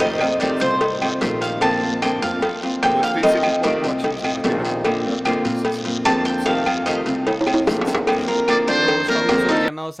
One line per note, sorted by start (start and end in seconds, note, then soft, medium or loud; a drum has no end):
0.00 0.55 F2 medium
0.00 0.21 C3 medium
0.00 0.21 D#3 medium
0.00 0.21 A3 medium
0.00 0.21 C4 medium
0.00 0.20 F4 medium
0.00 0.38 D#5 loud
0.00 cowbell loud
0.00 low agogo medium
0.00 long guiro medium
0.21 0.41 A3 soft
0.21 0.41 C4 soft
0.21 0.40 F4 soft
0.21 low agogo loud
0.21 claves medium
0.40 0.61 C3 medium
0.40 0.61 D#3 medium
0.40 0.61 A3 medium
0.40 0.61 C4 medium
0.40 0.60 F4 medium
0.40 0.60 D5 medium
0.40 cowbell medium
0.40 low timbale medium
0.40 low agogo medium
0.40 short guiro medium
0.60 1.18 C2 medium
0.60 0.81 A3 soft
0.60 0.81 C4 medium
0.60 0.81 F4 medium
0.60 0.99 C5 loud
0.60 cowbell medium
0.60 short guiro medium
0.81 muted nylon-string guitar stroke medium
0.81 cowbell loud
0.81 low agogo medium
0.81 long guiro medium
1.02 1.22 A3 soft
1.02 1.21 C4 medium
1.02 1.21 F4 medium
1.02 low agogo loud
1.02 claves medium
1.21 2.17 A#1 medium
1.21 1.62 C3 medium
1.21 1.62 D#3 medium
1.21 1.62 A3 medium
1.21 1.62 C4 medium
1.21 1.62 F4 medium
1.21 cowbell medium
1.21 low timbale medium
1.21 short guiro medium
1.41 1.61 F5 medium
1.41 low agogo medium
1.41 short guiro medium
1.61 1.82 D3 medium
1.61 1.82 A#3 medium
1.61 1.82 C4 medium
1.61 1.82 F4 medium
1.61 2.00 A5 loud
1.61 cowbell medium
1.61 low agogo loud
1.61 long guiro medium
1.61 claves medium
1.83 2.01 A#3 soft
1.83 2.02 C4 soft
1.83 2.02 F4 soft
2.02 2.22 D3 medium
2.02 2.22 A#3 medium
2.02 2.22 C4 medium
2.02 2.22 F4 medium
2.02 2.22 G5 medium
2.02 cowbell medium
2.02 low timbale medium
2.02 low agogo loud
2.02 short guiro medium
2.02 claves medium
2.22 2.79 F2 medium
2.22 2.42 A#3 soft
2.22 2.42 C4 soft
2.22 2.42 F4 medium
2.22 2.60 F5 loud
2.22 cowbell medium
2.22 short guiro medium
2.42 muted nylon-string guitar stroke medium
2.42 cowbell loud
2.42 low agogo medium
2.42 long guiro medium
2.63 2.82 A#3 soft
2.63 2.83 C4 soft
2.63 2.82 F4 medium
2.63 cowbell medium
2.83 3.78 F2 loud
2.83 3.23 D3 medium
2.83 3.23 A#3 medium
2.83 3.23 C4 medium
2.83 3.23 F4 medium
2.83 3.02 G5 medium
2.83 cowbell medium
2.83 low timbale medium
2.83 low agogo medium
2.83 short guiro medium
2.83 claves medium
3.03 3.23 F5 loud
3.03 cowbell medium
3.03 short guiro medium
3.23 3.43 C3 medium
3.23 3.43 D#3 medium
3.23 3.43 A3 medium
3.23 3.43 C4 medium
3.23 3.43 F4 medium
3.23 3.61 D#5 medium
3.23 cowbell loud
3.23 low agogo medium
3.23 long guiro medium
3.43 3.63 A3 soft
3.43 3.64 C4 soft
3.43 3.63 F4 soft
3.43 low agogo loud
3.43 claves medium
3.63 3.83 C3 medium
3.63 3.83 D#3 medium
3.63 3.84 A3 medium
3.63 3.83 C4 medium
3.63 3.82 F4 medium
3.63 3.83 D5 medium
3.63 cowbell medium
3.63 low timbale medium
3.63 low agogo medium
3.63 short guiro medium
3.84 4.40 C2 medium
3.84 4.02 A3 soft
3.84 4.03 C4 medium
3.84 4.03 F4 soft
3.84 cowbell medium
3.84 short guiro medium
4.03 muted nylon-string guitar stroke medium
4.03 cowbell medium
4.03 low agogo medium
4.03 long guiro medium
4.24 4.44 A3 soft
4.24 4.44 C4 soft
4.24 4.43 F4 medium
4.24 low agogo loud
4.24 claves medium
4.44 5.39 A#1 loud
4.44 4.84 C3 medium
4.44 4.84 D#3 medium
4.44 4.84 A3 medium
4.44 4.84 C4 medium
4.44 4.85 F4 medium
4.44 cowbell medium
4.44 low timbale medium
4.44 short guiro medium
4.65 low agogo medium
4.65 short guiro medium
4.85 5.04 D3 medium
4.85 5.04 A#3 medium
4.85 5.05 C4 medium
4.85 5.04 F4 medium
4.85 cowbell loud
4.85 low agogo loud
4.85 long guiro medium
4.85 claves medium
5.05 5.24 A#3 soft
5.05 5.25 C4 medium
5.05 5.24 F4 medium
5.25 5.44 D3 medium
5.25 5.45 A#3 medium
5.25 5.44 C4 medium
5.25 5.43 F4 loud
5.25 cowbell medium
5.25 low timbale medium
5.25 low agogo loud
5.25 short guiro medium
5.25 claves medium
5.45 6.02 A#2 medium
5.45 5.64 A#3 soft
5.45 5.64 C4 medium
5.45 5.64 F4 medium
5.45 cowbell medium
5.45 short guiro medium
5.65 muted nylon-string guitar stroke medium
5.65 cowbell loud
5.65 low agogo medium
5.65 long guiro medium
5.85 6.05 A#3 soft
5.85 6.05 C4 medium
5.85 6.05 F4 medium
5.85 cowbell medium
6.05 7.01 F2 loud
6.05 6.45 D3 medium
6.05 6.45 A#3 medium
6.05 6.46 C4 medium
6.05 6.46 F4 medium
6.05 6.25 A5 loud
6.05 cowbell medium
6.05 low timbale medium
6.05 low agogo loud
6.05 short guiro medium
6.05 claves medium
6.25 6.45 G5 medium
6.25 cowbell medium
6.25 short guiro medium
6.46 6.66 C3 medium
6.46 6.66 D#3 medium
6.46 6.66 A3 medium
6.46 6.65 C4 medium
6.46 6.64 F4 medium
6.46 6.83 F5 loud
6.46 cowbell loud
6.46 low agogo medium
6.46 long guiro medium
6.65 6.86 A3 soft
6.65 6.86 C4 soft
6.65 6.85 F4 medium
6.65 low agogo loud
6.65 claves medium
6.86 7.06 C3 medium
6.86 7.06 D#3 medium
6.86 7.06 A3 medium
6.86 7.06 C4 medium
6.86 7.05 F4 medium
6.86 6.98 D#5 medium
6.86 cowbell medium
6.86 low timbale medium
6.86 low agogo medium
6.86 short guiro medium
7.06 7.63 C2 medium
7.06 7.26 A3 soft
7.06 7.26 C4 soft
7.06 7.26 F4 soft
7.06 cowbell medium
7.06 short guiro medium
7.27 muted nylon-string guitar stroke medium
7.27 cowbell loud
7.27 high timbale medium
7.27 low agogo medium
7.27 long guiro medium
7.41 high timbale loud
7.47 7.66 A3 soft
7.47 7.67 C4 soft
7.47 7.66 F4 medium
7.47 high bongo medium
7.47 low agogo loud
7.47 claves medium
7.54 high timbale medium
7.67 8.62 A#1 loud
7.67 8.06 C3 medium
7.67 8.07 D#3 medium
7.67 8.07 A3 medium
7.67 8.07 C4 medium
7.67 8.07 F4 medium
7.67 cowbell medium
7.67 high bongo loud
7.67 short guiro medium
7.81 low timbale medium
7.87 low bongo medium
7.87 low agogo medium
7.87 short guiro medium
7.95 low timbale loud
8.07 8.27 D3 medium
8.07 8.27 A#3 medium
8.07 8.27 C4 medium
8.07 8.26 F4 medium
8.07 cowbell loud
8.07 low agogo loud
8.07 long guiro medium
8.07 claves medium
8.28 8.47 A#3 soft
8.28 8.47 C4 soft
8.28 8.47 F4 medium
8.28 8.67 A#4 medium
8.47 8.67 D3 medium
8.47 8.67 A#3 medium
8.47 8.68 C4 medium
8.47 8.66 F4 medium
8.47 8.58 D5 loud
8.47 cowbell medium
8.47 low timbale medium
8.47 low agogo loud
8.47 short guiro medium
8.47 claves medium
8.68 9.25 F2 medium
8.68 8.87 A#3 soft
8.68 8.88 C4 soft
8.68 9.07 D4 loud
8.68 8.87 F4 medium
8.68 9.06 C5 loud
8.68 cowbell medium
8.68 short guiro medium
8.88 muted nylon-string guitar stroke medium
8.88 cowbell loud
8.88 low agogo medium
8.88 long guiro medium
9.08 9.27 A#3 soft
9.08 9.28 C4 medium
9.08 9.28 F4 medium
9.08 9.47 A#4 medium
9.08 9.47 A#4 loud
9.08 cowbell medium
9.28 9.68 F2 loud
9.28 9.68 D3 medium
9.28 9.68 A#3 medium
9.28 9.68 C4 medium
9.28 9.68 F4 medium
9.28 cowbell medium
9.28 low timbale medium
9.28 low agogo medium
9.28 short guiro medium
9.28 claves medium
9.49 9.68 D#4 medium
9.49 9.68 A4 loud
9.49 cowbell medium
9.49 short guiro medium